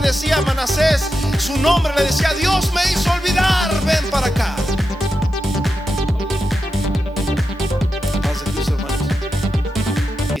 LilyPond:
<<
  \new Staff \with { instrumentName = "Analog synth lead" } { \time 4/4 \key c \dorian \tempo 4 = 139 r1 | r1 | g'16 g16 g16 g16 a'16 g16 g16 bes'16 g16 g16 c''16 g16 g16 c''16 g16 a'16 | g16 r16 g16 g16 c''16 g16 g16 r16 g16 g'16 g16 g16 g16 f'16 g16 g16 |
a'16 d'16 d'16 d'16 bes'16 d'16 d'16 c''16 d'16 d'16 d''16 d'16 d'16 d''16 d'16 bes'16 | d'16 r16 d'16 d'16 d''16 d'16 d'16 r16 d'16 bes'16 d'16 d'16 d'16 a'16 d'16 d'16 | }
  \new Staff \with { instrumentName = "Synth drone" } { \time 4/4 \key c \dorian d'1~ | d'1 | d'1~ | d'1~ |
d'1~ | d'1 | }
  \new Staff \with { instrumentName = "Acid bass" } { \clef bass \time 4/4 \key c \dorian g'16 g16 r16 g'16 g16 r16 g'16 g16 r16 g'16 g16 r16 g'16 g16 r16 g'16 | g16 r16 g'16 g16 r16 g'16 g16 r16 g'16 g16 r16 g16 a16 r16 g16 g16 | g16 g16 g'16 g16 g16 g'16 g16 g16 g'16 g16 g16 g'16 g16 g16 g'16 g16 | g16 g'16 g16 g16 g'16 g16 g16 g'16 g16 g16 g'16 g16 g16 g'16 g16 g16 |
g'16 g16 g16 g'16 g16 g16 g'16 g16 g16 g'16 g16 g16 g'16 g16 g16 g'16 | g16 g16 g'16 g16 g16 g'16 g16 g16 g'16 g16 a16 a16 d'16 r16 d'16 a16 | }
  \new Staff \with { instrumentName = "Analog synth bass" } { \clef bass \time 4/4 \key c \dorian r8 g,,16 d,16 r8 g,,16 g,,16 r8 g,,16 g,,16 r8 g,,16 g,,16 | r8 g,,16 d,16 r8 g,,16 g,,16 r8 g,,16 g,,16 r8 g,,16 g,,16 | r8 g,,16 d,16 r8 g,,16 g,,16 r8 g,,16 g,,16 r8 g,,16 g,,16 | r8 g,,16 d,16 r8 g,,16 g,,16 r8 g,,16 g,,16 r8 g,,16 g,,16 |
r8 g,,16 d,16 r8 g,,16 g,,16 r8 g,,16 g,,16 r8 g,,16 g,,16 | r8 g,,16 d,16 r8 g,,16 g,,16 r8 g,,16 g,16 r8 g,,16 d,16 | }
  \new DrumStaff \with { instrumentName = "Drums" } \drummode { \time 4/4 <hh bd>8 hho16 hh16 <hc hh bd>8 hho16 hh16 <hh bd>8 hho16 hh16 <hc hh bd>8 hho16 hh16 | <hh bd>8 hho16 hh16 <hc hh bd>8 hho16 hh16 <hh bd>8 hho16 <hc hho>16 <hc hh bd>8 <hh hho>32 hh32 hh32 hh32 | <hh bd>8 hho16 hh16 <hc hh bd>8 hho16 hh16 <hh bd>8 hho16 hh16 <hc hh bd>8 hho16 hh16 | <hh bd>8 hho16 hh16 <hc hh bd>8 hho16 hh16 <hh bd>8 hho16 hho16 <hc hh bd>8 hho16 hh16 |
<hh bd>8 hho16 hh16 <hc hh bd>8 hho16 hh16 <hh bd>8 hho16 hh16 <hc hh bd>8 hho16 hh16 | <hh bd>8 hho16 hh16 <hc hh bd>8 hho16 hh16 <hh bd>8 hho16 hho16 <hc hh bd>8 hho16 hh16 | }
>>